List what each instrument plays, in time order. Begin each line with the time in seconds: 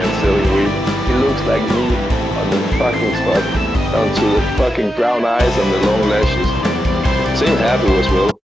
0.02 picked electric bass A1, steel-string acoustic guitar A2 E3 G3 C4 E4 A4, overdriven electric guitar A3, lead electric guitar C5 E5, snare, open hi-hat
0.23 picked electric bass F#1, steel-string acoustic guitar G3 C4 E4 A4, lead electric guitar C5 E5, kick
0.44 picked electric bass G1, steel-string acoustic guitar G3 D4 E4 B4, overdriven electric guitar B3 G4, lead electric guitar G4 E5, kick, open hi-hat
0.65 picked electric bass G1, overdriven electric guitar B3 E4 G4 B4, lead electric guitar D5
0.75 steel-string acoustic guitar D4 E4 B4
0.85 picked electric bass G1, steel-string acoustic guitar G3 D4 E4 B4, overdriven electric guitar B3 G4, snare, open hi-hat
1.05 picked electric bass G1, steel-string acoustic guitar G3 D4 E4 B4, overdriven electric guitar B3 G4, kick
1.17 steel-string acoustic guitar D4 E4 B4
1.27 picked electric bass G1, overdriven electric guitar G3 B3 E4 B4, open hi-hat
1.37 steel-string acoustic guitar D4 E4 B4
1.45 steel-string acoustic guitar G3 D4 E4 B4
1.51 overdriven electric guitar G3 B3
1.68 picked electric bass G1, steel-string acoustic guitar G3 D4 E4 B4, overdriven electric guitar B3 G4, snare, open hi-hat
1.89 picked electric bass G2, steel-string acoustic guitar G3 D4 E4 B4, overdriven electric guitar B3 G4, kick
2.09 picked electric bass A1, steel-string acoustic guitar A2 E3 G3 C4 E4 A4, overdriven electric guitar A3, kick, open hi-hat
2.30 picked electric bass A1, overdriven electric guitar C4 E4 A4
2.41 steel-string acoustic guitar G3 C4 E4 A4
2.51 picked electric bass G2, steel-string acoustic guitar A2 E3 G3 C4 E4 A4, overdriven electric guitar A3, snare, open hi-hat
2.71 picked electric bass A1, steel-string acoustic guitar G3 C4 E4 A4, overdriven electric guitar A3, lead electric guitar D6, kick
2.83 steel-string acoustic guitar G3 C4 E4 A4
2.91 picked electric bass A1, overdriven electric guitar A3 C4, lead electric guitar C6, open hi-hat
2.95 overdriven electric guitar E4 A4
3.04 steel-string acoustic guitar G3 C4 E4 A4
3.12 picked electric bass A1, steel-string acoustic guitar G3 C4 E4, lead electric guitar A5
3.16 overdriven electric guitar A3, steel-string acoustic guitar A4
3.33 picked electric bass A1, steel-string acoustic guitar A2 E3 G3 C4 E4 A4, overdriven electric guitar A3, lead electric guitar G5, snare, open hi-hat
3.54 picked electric bass E2, steel-string acoustic guitar G3 C4 E4 A4, lead electric guitar E5, kick
3.73 picked electric bass G1, overdriven electric guitar G2 D3, steel-string acoustic guitar G3 B3 D4 G4 A4, lead electric guitar D#5, kick, open hi-hat
3.94 picked electric bass G1, overdriven electric guitar G3 B3 D4 G4, lead electric guitar D5
3.99 overdriven electric guitar B3
4.06 steel-string acoustic guitar D4 G4 A4
4.15 picked electric bass G1, steel-string acoustic guitar G3 B3 D4 G4 A4, lead electric guitar A4, snare, open hi-hat
4.36 picked electric bass G1, overdriven electric guitar G3, steel-string acoustic guitar B3 D4 G4 A4, lead electric guitar G4, kick
4.49 steel-string acoustic guitar D4 G4 A4
4.58 lead electric guitar E4, kick, crash
4.78 lead electric guitar D#4
4.98 lead electric guitar D4
5.19 lead electric guitar E4
5.39 picked electric bass C2, steel-string acoustic guitar C3 E3 G3 C4 E4 C5, grand piano E4 G4 C5 E5, lead electric guitar A4, kick, crash
5.61 picked electric bass C2, steel-string acoustic guitar G3 C4 E4 C5, lead electric guitar B4, ride
5.82 picked electric bass C2, steel-string acoustic guitar C3 E3 G3 C4 E4 C5, grand piano E4 G4 C5 E5, snare, ride
6.00 picked electric bass C2, overdriven electric guitar E3, steel-string acoustic guitar G3 C4, lead electric guitar B4, ride
6.04 overdriven electric guitar C3, steel-string acoustic guitar E4 C5
6.14 steel-string acoustic guitar G3 C4 E4 C5
6.21 picked electric bass C2, grand piano E4 G4 C5 E5, lead electric guitar C5, kick, ride
6.34 steel-string acoustic guitar G3 C4 E4 C5
6.43 picked electric bass C2, steel-string acoustic guitar G3 C4 E4 C5, kick, snare, ride
6.63 picked electric bass E2, steel-string acoustic guitar C3 E3 G3 C4 E4 C5, grand piano E4 G4 C5 E5, lead electric guitar D5, snare, ride
6.76 steel-string acoustic guitar G3 C4 E4 C5
6.85 picked electric bass E2, steel-string acoustic guitar G3 C4 E4 C5, kick, ride
7.03 picked electric bass C2, steel-string acoustic guitar C3, grand piano E4 G4 C5 G5, lead electric guitar C5, kick, ride
7.08 steel-string acoustic guitar E3 G3 C4 E4 C5
7.24 picked electric bass C2, steel-string acoustic guitar G3, lead electric guitar D5, ride
7.29 steel-string acoustic guitar C4 E4 C5
7.44 picked electric bass C2, steel-string acoustic guitar C3 E3 G3 C4 E4 C5, grand piano E4 G4 C5 E5, lead electric guitar E5, snare, ride
7.63 picked electric bass C2, steel-string acoustic guitar G3, lead electric guitar D5
7.68 overdriven electric guitar C3 E3, steel-string acoustic guitar C4 E4 C5, ride
7.78 steel-string acoustic guitar G3 C4 E4 C5
7.86 picked electric bass C2, grand piano E4 G4 C5 E5, lead electric guitar C5, kick, ride
7.98 steel-string acoustic guitar G3 C4 E4 C5
8.09 steel-string acoustic guitar G3 C4 E4 C5, kick, snare, ride
8.28 grand piano E4, ride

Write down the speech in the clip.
and selling weed. He looks like me on the fucking spot, down to the fucking brown eyes and the long lashes. Same hairdo as well,